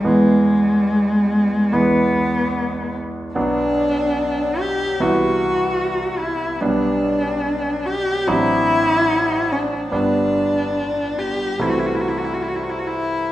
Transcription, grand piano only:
\new Staff \with { instrumentName = "Grand piano" } { \clef bass \time 4/4 \key e \major \tempo 4 = 73 <e, e gis b>2 <e, e gis b>2 | \key g \major <b,, fis b d'>2 <c, e b e'>2 | <b,, g b d'>2 <a,, fis c' d'>2 | <g,, g b d'>2 <c, e a c'>2 | }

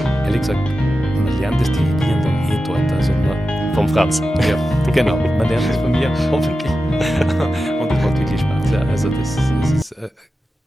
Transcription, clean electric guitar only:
\new Staff \with { instrumentName = "Clean electric guitar" } { \time 4/4 \key c \minor \tempo 4 = 122 <ees g'>8 c'8 f'16 g'16 bes8 c'8 bes8 f'16 g'16 ees8 | <ees aes'>8 c'8 aes'8 aes8 c'8 aes8 aes'8 ees8 | <ees f'>8 ees'8 f'8 bes8 ees'8 bes8 f'8 ees'8 | <ees f'>8 ees'8 f'8 bes8 ees'8 bes8 f'8 ees'8 |
<ees g'>8 c'8 g'8 bes8 c'8 bes8 g'8 ees8 | }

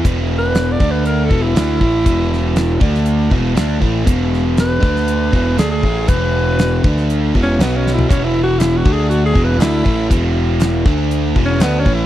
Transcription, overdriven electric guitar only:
\new Staff \with { instrumentName = "Overdriven electric guitar" } { \clef bass \time 4/4 \key d \lydian \tempo 4 = 119 <e, b, e>4. <d a d'>4 <e, b, e>8 <d a d'>8 <a, e a>8 | <e, b, e>4. <d a d'>4 <e, b, e>8 <d a d'>8 <a, e a>8 | <e, b, e>4. <d a d'>4 <e, b, e>8 <d a d'>8 <a, e a>8 | <e, b, e>4. <d a d'>4 <e, b, e>8 <b, fis b>4 |
<e, b, e>4. <d a d'>4 <e, b, e>8 <d a d'>8 <a, e a>8 | <e, b, e>4. <d a d'>4 <e, b, e>8 <d a d'>8 <a, e a>8 | }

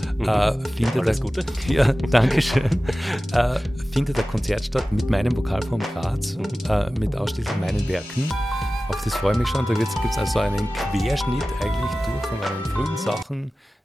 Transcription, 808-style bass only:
\new Staff \with { instrumentName = "808-style bass" } { \clef bass \time 4/4 \key e \minor \tempo 4 = 145 c,8 c16 c,16 c8 c,8 e8 c8 c,8 c,8 | e,,8 g,,16 e,,4.~ e,,16 e,8. g,8. | e,,8 b,,16 e,,16 e,,8 e,,8. d,,16 e,,8 e,,8 d,,8 | c,8 e,16 c,8. b,,16 r8. g,8. g16. g,16. |
c,8 c16 c,16 c8 c,8 e8 c8 r4 | e,,8 g,,16 e,,4.~ e,,16 e,8. g,8. | e,,8 b,,16 e,,16 e,,8 e,,8. d,,16 e,,8 e,,8 d,,8 | c,8 e,16 c,8. b,,16 r8. g,8. g16. g,16. | }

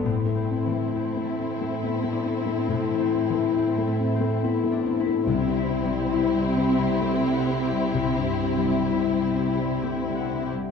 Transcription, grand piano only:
\new Staff \with { instrumentName = "Grand piano" } { \time 3/4 \key a \minor \tempo 4 = 68 a,16 a16 c'16 a16 e'16 a16 c'16 a16 b16 a16 c'16 a16 | a,16 e16 c'16 a16 e'16 a16 c'16 a16 b16 a16 c'16 a16 | c,16 g16 c'16 g16 e'16 g16 c'16 g16 a16 g16 c'16 g16 | c,16 g,16 c'16 g16 e'16 g16 c'16 g16 a16 g16 c'16 g16 | }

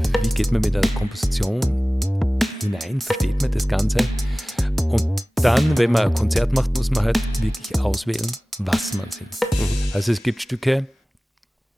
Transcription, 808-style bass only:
\new Staff \with { instrumentName = "808-style bass" } { \clef bass \time 4/4 \key f \mixolydian \tempo 4 = 152 f,,4. f,,4 r8 f,,8 r8 | c,4 g,8 c,8 r2 | g,,2. r8 g,,8 | ees,8. g,16 r8 ees,16 ees,8. bes,8. ees,8. |
f,,2. r8 c,8 | r1 | g,,4 r2. | }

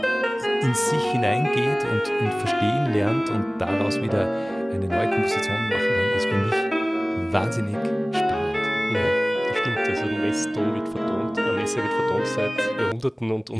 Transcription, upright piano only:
\new Staff \with { instrumentName = "Upright piano" } { \time 4/4 \key f \phrygian \tempo 4 = 148 <bes c' ges'>8 r8 <bes c' ges'>8 r8 <bes c' ges'>8 r8 <bes c' ges'>8 r8 | <c' ees' f'>8 r8 <c' ees' aes'>8 r8 <c' ees' f'>8 r8 <c' ees' aes'>8 r8 | <a bes f'>8 r8 <a bes g'>8 r8 <bes des' e'>8 r8 <bes des' g'>8 r8 | <a d' g'>8 r8 <a d' a'>8 r8 <a d' g'>8 r8 <a d' g'>8 r8 |
<bes cis' g'>8 r8 <bes cis' ges'>8 r8 <bes cis' bes'>8 r8 <bes cis' g'>8 r8 | <gis cis' e' fis'>8 r8 <gis cis' e' gis'>8 r8 <gis cis' e' gis'>8 r8 <gis cis' e' fis'>8 r8 | <bes des' f'>8 r8 <bes des' f'>8 r8 <aes bes fes'>8 r8 <aes bes fes'>8 r8 | <aes c' ees'>8 r8 <aes c' ees'>8 r8 <aes c' ees'>8 r8 <aes c' ees'>8 r8 | }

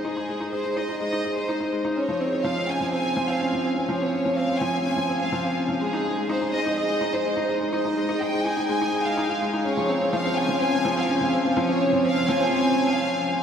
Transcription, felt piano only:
\new Staff \with { instrumentName = "Felt piano" } { \time 4/4 \key des \lydian \tempo 4 = 125 ees'16 ees'16 aes16 ees'16 aes'16 aes16 ees'16 ees'16 aes16 ees'16 aes'16 aes16 ees'16 ees'16 aes16 ees'16 | des'16 f16 c'16 c'16 f16 c'16 des'16 f16 c'16 c'16 f16 c'16 des'16 f16 c'16 c'16 | f16 c'16 des'16 f16 c'16 c'16 f16 c'16 des'16 f16 c'16 c'16 f16 c'16 des'16 f16 | aes16 ees'16 aes'16 aes16 ees'16 ees'16 aes16 ees'16 aes'16 aes16 ees'16 ees'16 aes16 ees'16 aes'16 aes16 |
ees'16 ees'16 aes16 ees'16 aes'16 aes16 ees'16 ees'16 aes16 ees'16 aes'16 aes16 ees'16 ees'16 aes16 ees'16 | des'16 f16 c'16 c'16 f16 c'16 des'16 f16 c'16 c'16 f16 c'16 des'16 f16 c'16 c'16 | f16 c'16 des'16 f16 c'16 c'16 f16 c'16 r2 | }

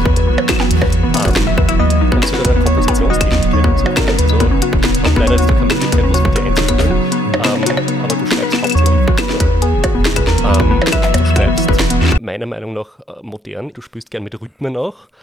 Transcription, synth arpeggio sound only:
\new Staff \with { instrumentName = "Synth arpeggio sound" } { \time 4/4 \key b \major \tempo 4 = 138 b'16 r16 b16 r16 fis'16 b16 r16 b'16 r16 b16 b16 fis'16 r16 e''16 b'16 e'16 | b16 r16 dis'16 b16 cis'16 fis'16 r16 b16 r16 dis'16 b16 cis'16 fis'16 r16 b16 r16 | dis'16 b16 cis'16 fis'16 r16 b16 r16 dis'16 b16 cis'16 fis'16 r16 b16 r16 dis'16 b16 | cis'16 fis'16 r16 b16 r16 dis'16 b16 cis'16 fis'16 r16 b16 r16 dis'16 b16 cis'16 fis'16 |
r16 b16 r16 dis'16 b16 cis'16 fis'16 r16 b16 r16 cis'16 r16 b16 b'16 b16 b16 | r16 b16 r16 fis'16 b16 e'16 b'16 r16 b16 r16 fis'16 b16 e'16 b'16 r16 b16 | r16 fis'16 b16 e'16 b'16 r16 b16 r16 fis'16 b16 e'16 b'16 r16 b16 r16 fis'16 | }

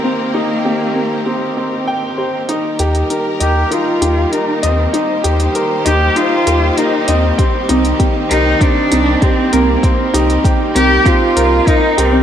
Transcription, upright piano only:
\new Staff \with { instrumentName = "Upright piano" } { \time 4/4 \key ees \major \tempo 4 = 98 c'8 ees'8 g'8 bes'8 c'8 c'8 g''8 c''8 | ees'8 g'8 bes'8 ees''8 ees'8 g'8 bes'8 ees''8 | ees'8 g'8 bes'8 ees''8 ees'8 g'8 bes'8 ees''8 | c'8 ees'8 g'8 bes'8 c'8 ees'8 g'8 bes'8 |
c'8 ees'8 g'8 bes'8 c'8 bes'8 bes'8 g'8 | }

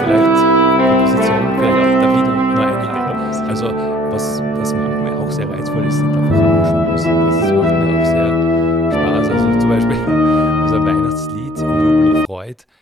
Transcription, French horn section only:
\new Staff \with { instrumentName = "French horn section" } { \time 4/4 \key d \mixolydian \tempo 4 = 79 e'4 c'8 a16 g16 c'4 c'8 g16 b16 | a2. d'4 | e'8. e'16 e'8 g'16 e'4.~ e'16 d'8 | bes4 ees'4. r8 ees'8. ees'16 | }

